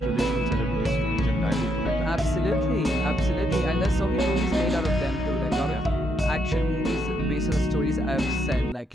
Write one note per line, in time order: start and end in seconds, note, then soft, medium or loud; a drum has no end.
0.00 0.11 A1 loud
0.00 2.16 C#3 medium
0.00 2.16 E3 medium
0.00 4.81 A3 medium
0.00 4.81 B3 medium
0.00 0.19 C#4 soft
0.00 0.19 C#4 medium
0.00 0.20 E4 medium
0.00 2.16 E4 medium
0.00 0.18 B4 medium
0.18 0.48 A1 loud
0.18 0.52 A3 medium
0.18 0.53 C#4 medium
0.18 0.52 E4 medium
0.18 0.53 E4 medium
0.18 0.88 B4 medium
0.18 snare loud
0.18 closed hi-hat medium
0.18 tambourine medium
0.22 0.50 B4 medium
0.51 0.81 A1 loud
0.51 0.85 C#4 medium
0.51 0.86 E4 medium
0.51 0.85 B4 medium
0.51 kick medium
0.56 0.85 C#4 soft
0.76 1.84 A4 medium
0.85 1.15 A1 loud
0.85 1.18 A3 medium
0.85 1.19 C#4 medium
0.85 1.19 E4 medium
0.85 1.16 B4 medium
0.85 1.89 C#5 medium
0.85 kick medium
0.85 closed hi-hat medium
1.17 1.54 B1 medium
1.17 1.52 C#4 medium
1.17 1.53 E4 soft
1.17 1.51 B4 medium
1.17 kick medium
1.22 1.51 C#4 soft
1.44 2.48 B4 medium
1.50 1.81 A1 medium
1.50 1.85 A3 medium
1.50 1.86 C#4 medium
1.50 1.85 E4 medium
1.50 snare loud
1.50 closed hi-hat medium
1.50 tambourine medium
1.55 1.82 B4 medium
1.84 2.15 A1 loud
1.84 2.19 C#4 medium
1.84 2.19 E4 soft
1.84 2.18 B4 medium
1.84 2.20 D#5 medium
1.88 2.20 C#4 soft
2.18 2.77 B1 loud
2.18 2.51 B2 medium
2.18 2.52 D#3 medium
2.18 4.83 D#3 medium
2.18 2.85 D#3 medium
2.18 4.83 F#3 medium
2.18 2.52 F#3 medium
2.18 2.53 B3 medium
2.18 4.83 F#4 medium
2.18 2.49 A4 medium
2.18 2.53 E5 medium
2.18 kick loud
2.18 closed hi-hat medium
2.50 2.84 B3 soft
2.50 2.85 D#4 soft
2.50 2.85 A4 medium
2.50 3.55 C#5 medium
2.55 2.82 F#3 soft
2.80 3.18 F#3 medium
2.80 3.87 A4 medium
2.85 3.15 B1 loud
2.85 3.19 B3 medium
2.85 3.18 D#4 medium
2.85 3.19 F#4 medium
2.85 3.16 A4 medium
2.85 3.90 C#5 soft
2.85 snare loud
2.85 closed hi-hat medium
2.85 tambourine medium
2.90 3.93 D#5 medium
3.17 3.48 B1 loud
3.17 3.51 B3 medium
3.17 3.52 D#4 medium
3.17 3.51 A4 medium
3.17 kick medium
3.22 3.51 F#3 soft
3.50 3.81 B1 loud
3.50 3.84 B2 medium
3.50 3.85 D#3 medium
3.50 3.85 F#3 medium
3.50 3.85 B3 medium
3.50 3.84 D#4 medium
3.50 3.85 F#4 medium
3.50 3.82 A4 medium
3.50 4.15 B4 medium
3.50 closed hi-hat medium
3.84 4.15 C#2 medium
3.84 4.19 D#4 medium
3.84 4.19 D#4 soft
3.84 4.18 A4 medium
3.84 kick medium
3.88 4.15 F#3 soft
4.17 4.48 B1 loud
4.17 4.51 F#3 medium
4.17 4.52 B3 medium
4.17 4.51 D#4 medium
4.17 4.52 F#4 medium
4.17 4.53 C#5 medium
4.17 snare medium
4.22 4.49 A4 medium
4.35 snare medium
4.50 4.81 B1 loud
4.50 4.86 B3 medium
4.50 4.85 D#4 medium
4.50 4.84 D#4 medium
4.50 4.84 A4 medium
4.50 4.84 D#5 medium
4.50 snare medium
4.55 4.87 F#3 medium
4.68 snare medium
4.85 5.15 B1 loud
4.85 8.72 D#3 medium
4.85 8.72 F#3 medium
4.85 8.72 A3 medium
4.85 8.72 B3 medium
4.85 5.52 D#4 medium
4.85 8.72 F#4 medium
4.85 5.54 D#5 medium
4.85 kick medium
4.85 crash medium
5.18 5.48 B1 medium
5.33 6.40 G#4 medium
5.52 5.81 B1 medium
5.52 5.85 F#4 medium
5.52 5.86 F#5 medium
5.52 snare loud
5.52 closed hi-hat medium
5.85 6.15 B1 medium
5.85 6.19 D#3 medium
5.85 6.20 E5 medium
5.85 kick medium
6.19 6.48 B1 loud
6.19 6.52 F#4 medium
6.19 6.53 D#5 medium
6.19 kick medium
6.19 closed hi-hat medium
6.52 6.81 G#1 medium
6.52 6.85 D#4 medium
6.52 6.86 B4 medium
6.52 kick medium
6.85 7.15 A1 medium
6.85 7.19 F#4 medium
6.85 7.32 A4 medium
6.85 snare loud
6.85 closed hi-hat medium
7.06 8.14 A4 soft
7.19 7.48 A1 medium
7.19 7.51 D#4 medium
7.52 7.81 B1 loud
7.52 8.19 D#4 medium
7.52 kick medium
7.52 closed hi-hat medium
7.85 8.15 B1 medium
8.18 8.48 B1 medium
8.18 8.52 F#4 medium
8.18 snare loud
8.18 closed hi-hat medium
8.52 8.72 B1 loud
8.52 8.72 D#4 medium
8.52 8.72 F#4 medium
8.52 kick medium
8.57 8.72 A4 soft
8.62 8.72 B4 soft